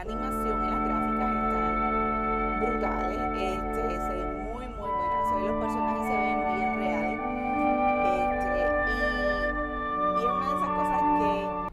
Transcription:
<<
  \new Staff \with { instrumentName = "Flute" } { \time 6/8 \key d \major \tempo 4. = 51 fis''2.~ | fis''2~ fis''8 r8 | b''4 a''8 fis''4. | g''4. d''4. |
d'''4 cis'''8 a''4 r8 | }
  \new Staff \with { instrumentName = "Oboe" } { \time 6/8 \key d \major a'2.~ | a'2~ a'8 r8 | r8 d''4. d''4 | d''8 d''4. d''4 |
r8 d''4. d''4 | }
  \new Staff \with { instrumentName = "Clarinet" } { \time 6/8 \key d \major d'2.~ | d'2~ d'8 r8 | r8 d'4. d'4 | d'8 d'4. d'4 |
r8 d'4. d'4 | }
  \new Staff \with { instrumentName = "French horn" } { \time 6/8 \key d \major a2.~ | a2~ a8 r8 | r8 a4. a4 | b8 b4. b4 |
r8 fis4. fis4 | }
  \new Staff \with { instrumentName = "Bassoon" } { \clef bass \time 6/8 \key d \major d,2.~ | d,2~ d,8 r8 | d4. d4. | d4. d4. |
d4. d4. | }
>>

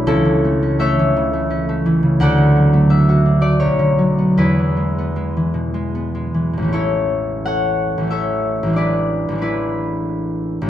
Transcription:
<<
  \new Staff \with { instrumentName = "Harp" } { \time 3/4 \key a \major \tempo 4 = 85 << { <a' e''>4 e''2 | fis''4 e''8. d''16 cis''4 | b'2. | cis''4 fis''4 e''4 |
d''4 b'2 | } \\ { <cis' e'>4 <a' cis''>2 | <a' d''>2. | <e' gis'>2. | <e' a'>4 <a' cis''>4 <a' cis''>4 |
<gis' b'>4 <e' gis'>2 | } >> }
  \new Staff \with { instrumentName = "Harp" } { \clef bass \time 3/4 \key a \major cis,16 e16 a16 cis'16 a16 e16 cis16 a16 cis'16 a16 e16 cis16 | d,16 d16 fis16 a16 d'16 fis'16 d'16 a16 b,,16 d16 fis16 b16 | e,16 e16 gis16 b16 gis16 e16 b,16 gis16 b16 gis16 e16 b,16 | <a,, e a cis'>2 <a,, e a cis'>4 |
<a,, e gis d'>4 <a,, e gis d'>2 | }
>>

